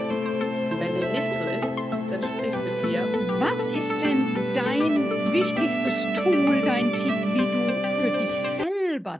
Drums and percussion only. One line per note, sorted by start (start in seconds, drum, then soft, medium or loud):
0.11 shaker soft
0.26 shaker soft
0.41 shaker medium
0.56 shaker soft
0.71 shaker soft
0.86 shaker soft
1.02 shaker medium
1.17 shaker soft
1.32 shaker soft
1.47 shaker soft
1.62 low woodblock soft
1.62 shaker medium
1.78 shaker soft
1.93 shaker soft
2.08 shaker soft
2.23 shaker medium
2.38 shaker soft
2.53 shaker soft
2.68 shaker soft
2.83 shaker medium
2.99 shaker soft
3.14 shaker soft
3.29 shaker soft
3.44 shaker medium
3.59 shaker soft
3.74 shaker soft
3.89 shaker soft
4.05 shaker medium
4.20 shaker soft
4.35 shaker soft
4.50 shaker soft
4.65 shaker medium
4.80 shaker soft
4.96 shaker soft
5.11 shaker soft
5.26 shaker medium
5.41 shaker soft
5.56 shaker soft
5.72 shaker soft
5.87 shaker medium
6.02 shaker soft
6.17 shaker soft
6.32 shaker soft
6.47 low woodblock soft
6.47 shaker medium
6.62 shaker soft
6.77 shaker soft
6.93 shaker soft
7.08 shaker medium
7.23 shaker soft
7.38 shaker soft
7.53 shaker soft
7.68 shaker medium
7.83 shaker soft
7.99 shaker soft
8.14 shaker soft
8.29 shaker medium
8.44 shaker soft
8.59 shaker soft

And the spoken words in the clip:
Und wenn dem nicht so ist, dann sprich mit mir. Was ist denn dein wichtigstes Tool, dein Tipp, wie du für dich selber